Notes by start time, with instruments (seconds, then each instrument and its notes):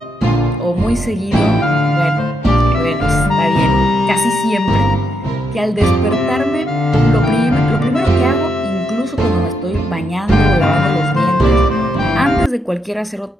0.21 upright bass A#1, grand piano A#1 A#2 D3 F3 A#3 F4, string section A#3 D4 F4
0.77 upright bass F1, grand piano F1 F2, string section A#3 D4 F4
1.32 upright bass A1, grand piano A1 A2 E3 A3 D4 F4, cello E3, string section F3 D4 E4, bandoneon G5
1.60 cello D3, bandoneon F5
2.17 cello A2, bandoneon C5
2.44 grand piano A#1 A#2 F3 A#3 D4 G4, upright bass A#1, cello A#2, string section A#3 D4 G4, bandoneon D5
2.73 cello C3, bandoneon E5
3.00 grand piano F1 F2, upright bass F1, cello D3, string section A#3 D4 G4, bandoneon F5
3.29 cello G3, bandoneon A#5
3.55 grand piano C2 C3 E3 A#3 C4 G4, upright bass C2, string section C4 E4 A#4
4.67 upright bass G1, grand piano G1 G2 E3 A#3 C4 G4, string section C4 E4 A#4
5.24 upright bass C2, grand piano C2 C3, string section C4 E4 A#4
5.81 upright bass F2, grand piano F2 F3 G3 C4 G4, cello G2, string section C4 F4 G4, bandoneon D5
6.11 cello C3, bandoneon E5
6.67 cello D3, bandoneon F5
6.93 upright bass A#1, grand piano A#1 A#2 F3 A#3 D4 A4, string section A#3 D4 A4
7.22 cello E3, bandoneon G5
7.50 upright bass F1, grand piano F1 F2, cello D3, string section A#3 D4 A4, bandoneon F5
7.80 cello A#2, bandoneon D5
7.93 cello C3, bandoneon E5
8.06 grand piano F2 F3 A3 C4 G4, upright bass F2, string section A3 F4 G4
9.18 upright bass F2, grand piano F2 F3 A3 D4 A4, string section A3 D4 F4
9.74 upright bass F2, grand piano F2 F3, string section A3 D4 F4
10.29 upright bass G1, grand piano G1 G2 F3 A#3 D4 G4, cello D3, string section G3 A#3 F4, bandoneon G5
10.58 cello D3, bandoneon F5
11.15 cello A2, bandoneon C5
11.40 upright bass C2, grand piano C2 C3 E3 A#3 C4 G4, cello A#2, string section A#3 C4 E4
11.44 bandoneon D5
11.69 cello A2, bandoneon C5
11.95 upright bass G1, grand piano G1 G2, cello E3, string section A#3 C4 E4
11.99 bandoneon G5
12.25 upright bass D2, cello C3, bandoneon F5
12.30 grand piano D2
12.36 upright bass D#2, grand piano D#2
12.42 upright bass E2